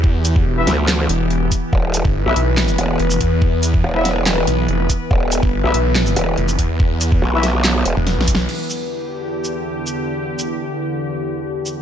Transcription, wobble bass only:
X:1
M:4/4
L:1/16
Q:1/4=142
K:Em
V:1 name="Wobble bass" clef=bass
z6 D,,4 z6 | E,,,3 z2 B,,, z4 E,,,2 z4 | z4 E,,,6 z6 | E,,,3 z2 B,,, z4 E,,,2 z4 |
z4 B,,,6 E,,, z4 z | z16 | z16 |]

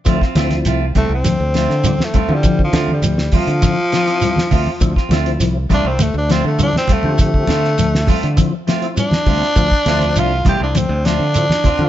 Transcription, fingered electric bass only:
X:1
M:4/4
L:1/16
Q:1/4=101
K:Dm
V:1 name="Fingered electric bass" clef=bass
D,, z D,,2 C,,2 C,, C,, D,, D,,2 D,2 z2 D,- | D,2 D,2 D,,2 z D,2 z4 z D,, z | D,, z D,,2 C,,2 C,, C,, D,, D,,2 D,2 z2 D,- | D,2 D,2 D,,2 z D,2 z4 z D,, z |
D,, z D,,2 C,,2 C,, C,, D,, D,,2 D,2 z2 D, |]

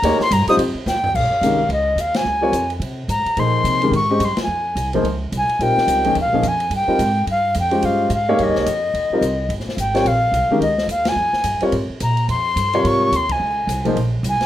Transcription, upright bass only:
X:1
M:4/4
L:1/8
Q:"Swing" 1/4=215
K:Bbdor
V:1 name="Upright bass" clef=bass
E,, z G,, z F,, z E,,2 | B,,, z C,,2 D,,2 E,,2 | D,,2 F,,2 C,2 A,, z | B,,2 C,2 A,,2 G,, z |
F,,2 C,,2 D,,2 C,, z | B,,, z D,,2 (3E,, C,, B,,, F,,2 | G,, z A,,2 G,,2 F,,2 | G,,2 A,,2 (3G,, E,, C,, F,,2 |
E,, z C,,2 G,,, z A,,,2 | B,,,2 C,, z D,,2 E,,2 | F,, z (3G,, F,, D,, A,, z B,,2 | F,,2 G,,2 A,,2 E,,2 |
D,,2 C,,2 B,,,2 C,, z |]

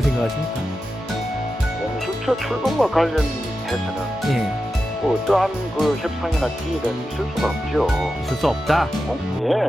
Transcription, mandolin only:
X:1
M:3/4
L:1/16
Q:1/4=115
K:A
V:1 name="Mandolin"
e8 f4 | f3 e3 c4 z2 | e4 g4 f4 | e6 z2 e3 z |
e8 f4 | f3 e3 d4 z2 |]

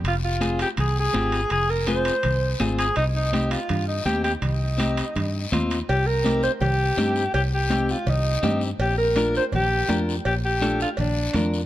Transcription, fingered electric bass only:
X:1
M:4/4
L:1/8
Q:1/4=165
K:Cm
V:1 name="Fingered electric bass" clef=bass
F,,,4 C,,2 A,,,2 | F,,,4 C,,2 A,,,2 | C,,4 G,,2 E,,2 | C,,4 G,,2 E,,2 |
[K:Cdor] C,,4 C,,2 G,,2 | C,,4 C,,2 G,,2 | B,,,4 B,,,2 F,,2 | B,,,4 B,,,2 F,,2 |]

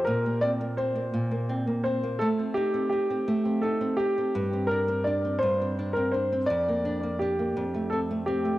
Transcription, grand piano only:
X:1
M:6/8
L:1/16
Q:3/8=56
K:Bb
V:1 name="Grand piano"
B2 d2 c6 c2 | A2 G2 G4 A2 G2- | G2 B2 d2 c3 B c2 | d4 G4 A2 G2 |]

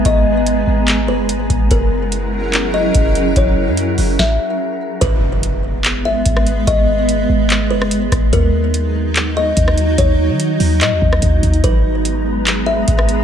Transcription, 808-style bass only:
X:1
M:4/4
L:1/16
Q:1/4=145
K:G#m
V:1 name="808-style bass" clef=bass
G,,,6 G,,,4 F,,,2 G,,,2 G,,,2 | F,,,12 F,,,4 | F,,,3 F,,3 F,,,2 z8 | G,,,12 G,,,4 |
G,,,6 G,,,4 F,,,2 G,,,2 G,,,2 | D,,12 D,,4 | D,,3 D,3 D,,2 A,, D,, D,,2 D,,2 D,,2 | G,,,12 G,,,4 |]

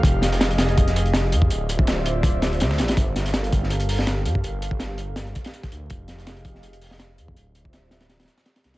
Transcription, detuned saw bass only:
X:1
M:4/4
L:1/8
Q:"Swing 16ths" 1/4=164
K:F
V:1 name="Detuned saw bass" clef=bass
F,,,6- F,,, F,, | D,,,6 D,, A,,, | G,,,6- G,,, G,, | G,,,4- G,,, z2 D,, |
F,,,6- F,,, F,, | D,,,4- D,,, z2 C,, |]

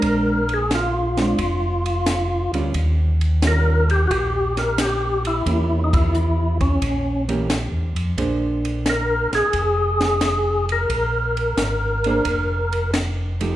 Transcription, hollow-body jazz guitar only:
X:1
M:4/4
L:1/8
Q:"Swing" 1/4=88
K:Bbmix
V:1 name="Hollow-body jazz guitar"
[A,CD] z2 [A,CD] z3 [G,_DF] | z2 [E,G,_DF] z4 z | [=E,B,^CG]3 z2 [E,B,CG] z2 | [B,DAc]4- [B,DAc] z3 |
z3 [B,DAc] z3 [F,=A,EG] |]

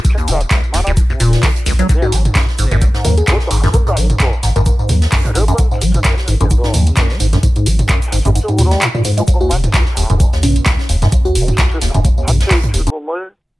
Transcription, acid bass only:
X:1
M:4/4
L:1/16
Q:"Swing 16ths" 1/4=130
K:Abdor
V:1 name="Acid bass" clef=bass
z E,, D, z D,, z E,, D,, z E,, B,,2 E, z D,, G, | A,, A,, G, z G,, z A,, G,, A,, A,, G, z G,, z A,, G,, | A,, A,, G, z G,, z A,, G,, A,, A,, G, z G,, z A,, G,, | A,, A,, G, z G,, z A,, G,, A,, A,, G, z G,, z A,, G,, |
A,, A,, G, z G,, z A,, G,, A,, A,, C, A, A,, B,, A,, A, | E,, E,, D, z D,, z E,, G,, E,, E,, D, z D,, z E,, G,, | E,, E,, D, z D,, z E,, G,, E,, E,, D, z D,, z E,, G,, |]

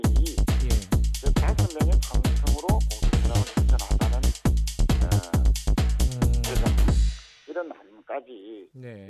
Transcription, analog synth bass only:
X:1
M:4/4
L:1/16
Q:1/4=136
K:G#m
V:1 name="Analog synth bass" clef=bass
z G,,, z G,,, z2 B,,, z G,,, z2 D,,, G,,, B,,, G,, z | z G,,, z G,,, z2 B,,, z G,,, z2 D,,, G,,, B,,, G,, z | z G,,, z G,,, z2 B,,, z G,,, z2 D,,, G,,, B,,, G,, z | z G,,, z G,,, z2 B,,, z G,,, z2 D,,, z G,,, G,,,2 |
z16 |]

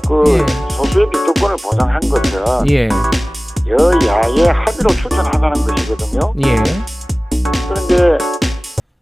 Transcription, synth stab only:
X:1
M:4/4
L:1/16
Q:"Swing 16ths" 1/4=136
K:Bm
V:1 name="Synth stab"
z3 [DFAc]6- [DFAc] [DFAc] z4 z | z3 [EGBc] z6 [EGBc] [EGBc] z4 | z3 [EGBc]6- [EGBc] z4 [DFAd]2- | [DFAd]3 [DFAc] z6 [DFAc] [DFAc] z4 |
z3 [DFAc]6- [DFAc] [DFAc] z4 z |]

